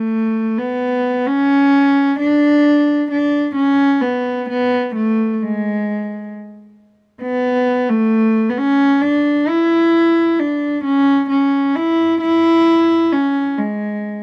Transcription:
0.00 0.60 A3 medium
0.58 1.28 B3 medium
1.27 2.18 C#4 medium
2.19 3.05 D4 medium
3.11 3.52 D4 medium
3.55 4.03 C#4 medium
4.01 4.46 B3 medium
4.49 4.90 B3 medium
4.95 5.33 A3 medium
5.33 5.44 A3 soft
5.42 6.30 G#3 medium
7.22 7.90 B3 medium
7.89 8.51 A3 medium
8.49 8.59 B3 medium
8.58 9.03 C#4 medium
9.01 9.50 D4 medium
9.48 10.41 E4 medium
10.39 10.83 D4 medium
10.84 11.25 C#4 medium
11.30 11.77 C#4 medium
11.76 12.19 E4 medium
12.21 13.14 E4 medium
13.12 13.60 C#4 medium
13.58 14.23 G#3 medium

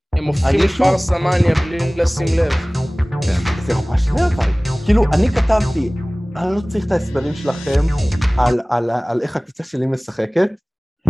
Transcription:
0.13 0.17 D2 loud
0.13 7.71 D2 medium
0.13 7.71 A2 medium
0.13 7.71 F3 medium
0.26 0.38 D3 medium
0.37 0.48 C2 loud
0.37 open hi-hat loud
0.50 0.53 F2 medium
0.60 0.68 D2 medium
0.60 clap loud
0.84 0.95 C3 medium
0.84 open hi-hat medium
1.08 1.12 D2 medium
1.21 1.33 D3 medium
1.32 1.43 C2 loud
1.32 open hi-hat loud
1.45 1.49 F2 medium
1.56 1.63 D2 medium
1.56 clap loud
1.79 1.90 C3 medium
1.79 open hi-hat medium
2.03 2.08 D2 medium
2.17 2.29 D3 medium
2.27 2.38 C2 loud
2.27 open hi-hat loud
2.40 2.44 F2 medium
2.51 2.58 D2 medium
2.51 clap loud
2.75 2.86 C3 medium
2.75 open hi-hat medium
2.99 3.03 D2 medium
3.12 3.24 D3 medium
3.22 3.33 C2 loud
3.22 open hi-hat loud
3.36 3.39 F2 medium
3.46 3.53 D2 medium
3.46 clap loud
3.70 3.81 C3 medium
3.70 open hi-hat medium
3.94 3.98 D2 loud
3.94 kick loud
4.07 4.19 D3 medium
4.17 4.28 C2 loud
4.17 open hi-hat loud
4.31 4.34 F2 medium
4.41 4.49 D2 medium
4.41 kick loud
4.41 clap loud
4.65 4.76 C3 medium
4.65 open hi-hat medium
4.89 4.93 D2 medium
4.89 kick loud
5.02 5.14 D3 medium
5.13 5.24 C2 medium
5.13 open hi-hat loud
5.26 5.29 F2 medium
5.36 5.44 D2 medium
5.36 kick loud
5.36 clap loud
5.60 5.71 C3 medium
5.60 open hi-hat medium
6.79 reverse cymbal medium
7.74 7.79 D2 loud
7.74 8.55 D2 medium
7.74 8.55 A2 medium
7.74 8.55 F3 medium
7.74 8.55 D4 medium
7.74 kick loud
7.74 closed hi-hat medium
7.74 crash medium
7.88 8.00 D3 medium
7.98 8.09 C2 loud
7.98 open hi-hat loud
8.12 8.15 F2 medium
8.12 8.55 A4 medium
8.12 closed hi-hat medium
8.22 8.30 D2 medium
8.22 kick loud
8.22 clap loud
8.22 closed hi-hat medium
8.36 8.55 F5 medium
8.36 kick medium
8.46 8.55 C3 medium
8.46 open hi-hat medium
8.46 high woodblock medium

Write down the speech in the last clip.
הם הופכים אני לברסה מניה בלי לשים לב. כן. זה, זה ממש זה אבל. כאילו, אני כתבתי, אני לא צריך את ההסברים שלכם על, על, על איך הקבוצה שלי משחקת,